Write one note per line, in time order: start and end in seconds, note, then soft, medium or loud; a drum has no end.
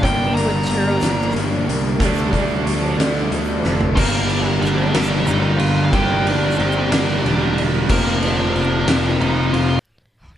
0.01 0.34 G1 loud
0.01 0.98 G2 loud
0.01 0.68 G2 loud
0.01 0.99 D3 medium
0.01 0.68 D3 loud
0.01 1.01 G3 loud
0.01 0.38 G3 loud
0.01 0.98 A#3 loud
0.01 0.36 A#3 loud
0.01 0.98 D4 loud
0.01 0.36 D4 loud
0.01 0.36 G4 loud
0.01 0.34 G5 loud
0.01 kick loud
0.01 closed hi-hat loud
0.35 0.67 G1 medium
0.35 0.68 G3 medium
0.35 0.68 A#3 medium
0.35 0.70 D4 medium
0.35 0.70 G4 medium
0.35 0.66 A#5 medium
0.35 closed hi-hat medium
0.68 1.00 G1 medium
0.68 1.03 G3 medium
0.68 1.02 A#3 medium
0.68 1.02 D4 medium
0.68 1.01 G4 medium
0.68 1.31 A#5 loud
0.68 closed hi-hat medium
0.98 1.33 G1 medium
0.98 1.98 G2 medium
0.98 1.98 D3 medium
0.98 2.00 G3 medium
0.98 1.97 A#3 medium
0.98 2.02 D4 medium
0.98 1.37 G4 medium
1.03 1.35 G3 medium
1.03 1.35 A#3 medium
1.03 1.36 D4 medium
1.03 snare loud
1.03 closed hi-hat loud
1.34 1.66 G1 medium
1.34 1.70 G3 medium
1.34 1.69 A#3 medium
1.34 1.68 D4 medium
1.34 1.67 G4 medium
1.34 closed hi-hat medium
1.68 1.99 C2 medium
1.68 2.00 G3 medium
1.68 1.99 A#3 medium
1.68 2.02 D4 medium
1.68 2.02 G4 medium
1.68 closed hi-hat medium
2.00 2.32 D2 medium
2.00 2.96 D3 loud
2.00 2.66 D3 loud
2.00 2.96 G3 loud
2.00 2.34 G3 loud
2.00 2.97 A3 medium
2.00 2.96 D4 loud
2.00 2.33 D4 medium
2.00 2.32 A4 loud
2.00 kick loud
2.00 closed hi-hat loud
2.33 2.64 D2 medium
2.33 2.66 G3 medium
2.33 2.67 D4 medium
2.33 2.68 A4 medium
2.33 kick medium
2.33 closed hi-hat medium
2.66 2.97 D2 medium
2.66 3.31 D3 medium
2.66 3.01 G3 medium
2.66 2.99 D4 medium
2.66 2.98 A4 medium
2.66 closed hi-hat medium
2.98 3.29 D2 medium
2.98 3.95 D3 medium
2.98 3.95 G3 medium
2.98 3.95 A3 medium
2.98 3.94 D4 medium
2.98 3.32 D4 medium
2.98 3.33 A4 medium
2.98 snare loud
2.98 closed hi-hat loud
3.02 3.32 G3 medium
3.31 3.63 D2 loud
3.31 3.95 D3 medium
3.31 3.66 G3 medium
3.31 3.64 D4 medium
3.31 3.64 A4 medium
3.31 closed hi-hat medium
3.64 3.95 F1 medium
3.64 3.96 G3 medium
3.64 3.95 D4 medium
3.64 3.95 A4 medium
3.64 snare medium
3.81 floor tom medium
3.95 4.58 G1 medium
3.95 5.90 G2 loud
3.95 5.91 D3 loud
3.95 5.91 G3 loud
3.95 5.94 A#3 loud
3.95 4.27 A#3 medium
3.95 5.92 D4 loud
3.95 7.86 G4 medium
3.95 4.30 A#4 loud
3.95 9.79 A#4 medium
3.95 9.79 A#5 medium
3.95 kick loud
3.95 crash loud
4.30 4.39 D4 medium
4.30 4.39 D5 loud
4.30 ride medium
4.62 4.93 G1 loud
4.62 5.25 D4 medium
4.62 5.27 D5 medium
4.62 ride medium
4.94 5.25 G1 medium
4.94 5.90 G2 medium
4.94 5.91 D3 medium
4.94 5.91 G3 medium
4.94 5.93 A#3 medium
4.94 5.90 D4 medium
4.94 snare loud
4.94 ride loud
5.27 5.58 G1 loud
5.27 5.91 G2 medium
5.27 5.91 D3 medium
5.27 5.92 G3 loud
5.27 5.58 D#4 medium
5.27 5.61 D#5 loud
5.27 ride medium
5.58 5.92 G1 medium
5.58 5.83 F4 medium
5.58 5.83 F5 loud
5.58 ride medium
5.85 5.92 F5 medium
5.92 6.24 G1 loud
5.92 7.87 G2 loud
5.92 7.87 D3 loud
5.92 7.88 G3 loud
5.92 7.90 A#3 loud
5.92 7.88 D4 loud
5.92 6.24 G4 medium
5.92 6.27 G5 loud
5.92 kick loud
5.92 ride loud
6.26 6.56 G1 loud
6.26 6.56 D4 medium
6.26 6.57 D5 medium
6.26 ride medium
6.58 7.20 G1 loud
6.58 6.89 C4 medium
6.58 6.91 C5 loud
6.58 ride medium
6.90 7.88 G2 medium
6.90 7.88 D3 medium
6.90 7.87 G3 medium
6.90 7.90 A#3 medium
6.90 7.87 D4 medium
6.90 7.61 D4 medium
6.90 7.61 D5 loud
6.90 snare loud
6.90 ride loud
7.23 7.85 E1 loud
7.23 7.87 G2 medium
7.23 7.88 D3 medium
7.23 7.88 G3 medium
7.23 ride loud
7.58 ride medium
7.88 8.51 F1 medium
7.88 9.79 F2 loud
7.88 9.79 C3 loud
7.88 9.79 F3 loud
7.88 8.20 A#3 medium
7.88 9.79 A#3 loud
7.88 9.79 C4 loud
7.88 9.79 F4 medium
7.88 8.20 A#4 loud
7.88 9.79 C5 medium
7.88 kick loud
7.88 crash loud
8.21 8.53 D4 medium
8.21 8.52 D5 medium
8.21 ride medium
8.54 8.85 F1 medium
8.54 9.16 D4 medium
8.54 9.16 D5 medium
8.54 ride medium
8.86 9.18 F1 medium
8.86 9.79 F2 medium
8.86 9.79 C3 medium
8.86 9.79 F3 medium
8.86 9.79 A#3 medium
8.86 9.79 C4 medium
8.86 snare loud
8.86 ride loud
9.19 9.51 F1 loud
9.19 9.79 F2 loud
9.19 9.79 C3 loud
9.19 9.79 F3 medium
9.19 9.51 D#4 medium
9.19 9.54 D#5 medium
9.19 ride medium
9.53 9.79 F1 medium
9.53 9.79 F4 medium
9.53 9.79 F5 loud
9.53 ride medium